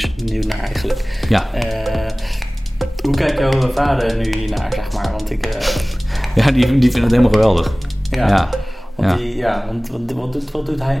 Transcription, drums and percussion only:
0.04 kick loud
0.19 closed hi-hat soft
0.28 open hi-hat medium
0.43 closed hi-hat medium
0.52 finger snap loud
0.67 closed hi-hat soft
0.75 kick loud
0.75 open hi-hat medium
0.90 closed hi-hat medium
0.90 low woodblock medium
1.14 closed hi-hat soft
1.23 kick loud
1.23 open hi-hat medium
1.38 closed hi-hat medium
1.62 finger snap loud
1.62 kick medium
1.62 closed hi-hat soft
1.71 open hi-hat medium
1.86 closed hi-hat medium
1.86 low woodblock medium
1.95 kick loud
2.10 closed hi-hat soft
2.19 open hi-hat medium
2.33 closed hi-hat medium
2.42 finger snap loud
2.57 closed hi-hat soft
2.66 open hi-hat medium
2.81 kick loud
2.81 closed hi-hat medium
2.81 low woodblock medium
3.05 closed hi-hat soft
3.14 kick loud
3.14 open hi-hat medium
3.29 closed hi-hat medium
3.38 low woodblock medium
3.53 finger snap loud
3.53 kick medium
3.53 closed hi-hat soft
3.62 open hi-hat medium
3.77 closed hi-hat medium
3.85 kick loud
4.01 closed hi-hat soft
4.10 open hi-hat medium
4.25 closed hi-hat medium
4.33 finger snap loud
4.48 closed hi-hat soft
4.57 kick loud
4.57 open hi-hat medium
4.72 closed hi-hat medium
4.72 low woodblock medium
4.96 closed hi-hat soft
5.04 kick loud
5.04 open hi-hat medium
5.20 closed hi-hat medium
5.43 finger snap loud
5.43 kick medium
5.43 closed hi-hat soft
5.52 open hi-hat medium
5.67 closed hi-hat medium
5.67 low woodblock medium
5.76 kick loud
5.91 closed hi-hat soft
6.00 open hi-hat medium
6.15 closed hi-hat medium
6.24 finger snap loud
6.39 closed hi-hat soft
6.48 open hi-hat medium
6.62 kick loud
6.62 closed hi-hat medium
6.62 low woodblock medium
6.86 closed hi-hat soft
6.95 kick loud
6.95 open hi-hat medium
7.10 closed hi-hat medium
7.19 low woodblock medium
7.34 finger snap loud
7.34 kick medium
7.34 closed hi-hat soft
7.43 open hi-hat medium
7.58 closed hi-hat medium
7.66 kick loud
7.82 closed hi-hat soft
7.90 open hi-hat medium
8.05 closed hi-hat medium
8.14 finger snap loud
8.29 closed hi-hat soft
8.38 kick loud
8.38 open hi-hat medium
8.53 closed hi-hat medium
8.53 low woodblock medium

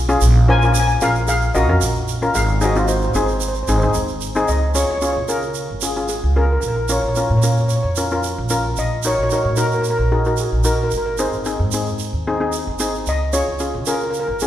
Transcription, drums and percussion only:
0.09 shaker soft
0.21 shaker medium
0.62 shaker soft
0.75 shaker loud
0.89 shaker soft
1.01 shaker medium
1.15 shaker soft
1.28 shaker medium
1.42 shaker soft
1.55 shaker medium
1.81 shaker medium
1.95 shaker soft
2.08 shaker medium
2.22 shaker soft
2.35 shaker medium
2.49 shaker soft
2.61 shaker medium
2.76 shaker soft
2.88 shaker medium
3.02 shaker soft
3.14 shaker medium
3.28 shaker soft
3.40 shaker medium
3.55 shaker soft
3.68 shaker medium
3.81 shaker soft
3.94 shaker medium
4.08 shaker soft
4.21 shaker medium
4.35 shaker soft
4.48 shaker medium
4.75 shaker medium
5.01 shaker medium
5.28 shaker medium
5.42 shaker soft
5.54 shaker medium
5.81 shaker medium
5.96 shaker soft
6.08 shaker medium
6.62 shaker medium
6.89 shaker medium
7.15 shaker medium
7.42 shaker medium
7.57 shaker soft
7.69 shaker medium
7.96 shaker medium
8.11 shaker soft
8.23 shaker medium
8.49 shaker medium
8.77 shaker medium
9.03 shaker medium
9.30 shaker medium
9.56 shaker medium
9.72 shaker soft
9.84 shaker medium
10.25 shaker soft
10.37 shaker medium
10.64 shaker medium
10.91 shaker medium
11.18 shaker medium
11.33 shaker soft
11.45 shaker medium
11.72 shaker medium
11.86 shaker soft
11.99 shaker medium
12.52 shaker medium
12.79 shaker medium
12.94 shaker soft
13.06 shaker medium
13.33 shaker medium
13.59 shaker medium
13.86 shaker medium
14.01 shaker soft
14.14 shaker medium
14.40 shaker medium

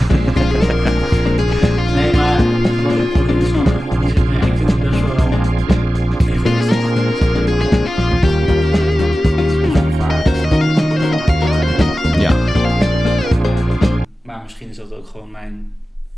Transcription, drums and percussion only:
0.11 kick loud
0.11 crash loud
0.36 kick medium
0.36 closed hi-hat medium
0.50 closed hi-hat soft
0.61 snare loud
0.61 closed hi-hat medium
0.87 closed hi-hat medium
1.00 closed hi-hat soft
1.12 kick loud
1.12 closed hi-hat medium
1.27 closed hi-hat soft
1.38 closed hi-hat medium
1.52 closed hi-hat soft
1.63 kick medium
1.63 snare loud
1.63 closed hi-hat medium
1.88 closed hi-hat medium
2.03 snare soft
2.14 kick loud
2.14 closed hi-hat medium
2.28 closed hi-hat soft
2.39 kick medium
2.39 closed hi-hat medium
2.64 snare loud
2.64 closed hi-hat medium
2.79 closed hi-hat soft
2.90 closed hi-hat medium
3.15 kick loud
3.15 closed hi-hat medium
3.30 closed hi-hat soft
3.41 closed hi-hat medium
3.55 snare soft
3.55 closed hi-hat soft
3.66 kick medium
3.66 snare loud
3.66 closed hi-hat medium
3.80 closed hi-hat soft
3.92 closed hi-hat medium
4.07 snare soft
4.17 kick loud
4.17 closed hi-hat medium
4.42 kick medium
4.42 closed hi-hat medium
4.56 closed hi-hat soft
4.68 snare loud
4.68 closed hi-hat medium
4.93 closed hi-hat medium
5.07 closed hi-hat soft
5.19 kick loud
5.19 closed hi-hat medium
5.33 closed hi-hat soft
5.44 closed hi-hat medium
5.59 closed hi-hat soft
5.69 kick medium
5.69 snare loud
5.69 closed hi-hat medium
5.95 closed hi-hat medium
6.10 snare soft
6.20 kick loud
6.20 closed hi-hat medium
6.34 closed hi-hat soft
6.46 closed hi-hat medium
6.71 snare loud
6.71 closed hi-hat medium
6.85 closed hi-hat soft
6.96 closed hi-hat medium
7.21 kick loud
7.21 closed hi-hat medium
7.35 closed hi-hat soft
7.47 closed hi-hat medium
7.61 snare soft
7.61 closed hi-hat soft
7.72 kick medium
7.72 snare loud
7.72 closed hi-hat medium
7.86 closed hi-hat soft
7.98 snare medium
8.11 floor tom loud
8.23 kick loud
8.23 closed hi-hat medium
8.48 kick medium
8.48 closed hi-hat medium
8.62 closed hi-hat soft
8.73 snare loud
8.73 closed hi-hat medium
8.88 snare soft
8.99 closed hi-hat medium
9.13 closed hi-hat soft
9.25 kick loud
9.25 closed hi-hat medium
9.39 closed hi-hat soft
9.50 closed hi-hat medium
9.64 snare soft
9.64 closed hi-hat soft
9.75 kick medium
9.75 snare loud
9.75 closed hi-hat medium
10.01 closed hi-hat medium
10.26 kick loud
10.26 closed hi-hat medium
10.40 closed hi-hat soft
10.51 kick medium
10.51 closed hi-hat medium
10.77 snare loud
10.77 closed hi-hat medium
10.91 closed hi-hat soft
11.02 closed hi-hat medium
11.27 kick loud
11.27 closed hi-hat medium
11.42 closed hi-hat soft
11.53 closed hi-hat medium
11.68 snare soft
11.68 closed hi-hat soft
11.79 kick medium
11.79 snare loud
11.79 closed hi-hat medium
11.93 closed hi-hat soft
12.04 closed hi-hat medium
12.19 snare soft
12.30 kick loud
12.30 closed hi-hat medium
12.55 kick medium
12.55 closed hi-hat medium
12.70 closed hi-hat soft
12.81 snare loud
12.81 closed hi-hat medium
13.06 closed hi-hat medium
13.20 closed hi-hat soft
13.31 kick loud
13.31 closed hi-hat medium
13.46 closed hi-hat soft
13.57 closed hi-hat medium
13.71 closed hi-hat soft
13.82 kick medium
13.82 snare loud
13.82 closed hi-hat medium

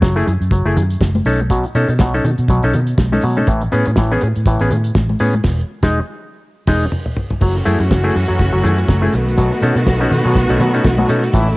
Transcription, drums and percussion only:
0.02 kick loud
0.02 snare loud
0.02 high conga medium
0.28 closed hi-hat medium
0.42 closed hi-hat soft
0.51 kick loud
0.51 closed hi-hat medium
0.51 muted conga soft
0.76 closed hi-hat medium
0.76 low conga medium
0.90 closed hi-hat medium
1.01 kick loud
1.01 snare loud
1.01 high conga medium
1.15 closed hi-hat soft
1.15 high conga medium
1.25 open hi-hat soft
1.39 closed hi-hat soft
1.39 high conga medium
1.50 kick loud
1.50 closed hi-hat medium
1.50 muted conga medium
1.64 closed hi-hat soft
1.75 closed hi-hat medium
1.75 muted conga soft
1.89 closed hi-hat soft
1.99 kick loud
1.99 snare loud
1.99 high conga medium
2.24 closed hi-hat medium
2.24 low conga medium
2.38 closed hi-hat soft
2.48 kick medium
2.48 closed hi-hat medium
2.48 muted conga medium
2.63 closed hi-hat soft
2.73 closed hi-hat medium
2.73 low conga medium
2.87 closed hi-hat medium
2.98 kick loud
2.98 snare loud
2.98 high conga medium
3.12 snare soft
3.12 high conga medium
3.22 open hi-hat medium
3.36 closed hi-hat soft
3.36 high conga medium
3.47 kick loud
3.47 closed hi-hat medium
3.47 muted conga soft
3.61 closed hi-hat soft
3.72 closed hi-hat medium
3.72 muted conga soft
3.85 closed hi-hat soft
3.96 kick loud
3.96 snare medium
3.96 high conga medium
4.21 closed hi-hat medium
4.36 closed hi-hat soft
4.46 kick loud
4.46 closed hi-hat medium
4.46 muted conga medium
4.59 closed hi-hat soft
4.71 closed hi-hat medium
4.71 muted conga soft
4.71 low conga medium
4.84 closed hi-hat medium
4.95 kick loud
4.95 snare loud
4.95 high conga medium
5.10 high conga medium
5.19 open hi-hat medium
5.33 closed hi-hat soft
5.33 high conga medium
5.44 kick medium
5.44 snare medium
5.44 crash medium
5.83 kick loud
5.83 snare loud
6.67 kick loud
6.67 snare medium
6.67 crash medium
6.92 mid tom medium
7.06 mid tom medium
7.17 floor tom medium
7.30 floor tom medium
7.41 kick loud
7.41 crash medium
7.41 muted conga medium
7.66 closed hi-hat medium
7.66 muted conga medium
7.80 closed hi-hat soft
7.91 kick loud
7.91 snare loud
7.91 high conga medium
8.15 open hi-hat medium
8.30 closed hi-hat soft
8.39 kick loud
8.39 closed hi-hat medium
8.39 muted conga medium
8.64 closed hi-hat medium
8.64 muted conga soft
8.64 low conga medium
8.78 closed hi-hat medium
8.88 kick loud
8.88 snare loud
8.88 high conga medium
9.03 high conga medium
9.13 closed hi-hat medium
9.28 closed hi-hat soft
9.38 kick loud
9.38 closed hi-hat medium
9.38 muted conga medium
9.52 closed hi-hat soft
9.62 closed hi-hat medium
9.62 muted conga medium
9.76 closed hi-hat soft
9.87 kick loud
9.87 snare loud
9.87 high conga medium
10.11 open hi-hat medium
10.11 low conga medium
10.25 closed hi-hat soft
10.35 kick loud
10.35 closed hi-hat medium
10.35 muted conga medium
10.49 closed hi-hat soft
10.60 closed hi-hat medium
10.60 muted conga soft
10.60 low conga medium
10.74 closed hi-hat medium
10.84 kick loud
10.84 snare medium
10.84 high conga medium
10.98 high conga medium
11.09 closed hi-hat medium
11.23 closed hi-hat medium
11.33 kick loud
11.33 closed hi-hat medium
11.33 muted conga medium

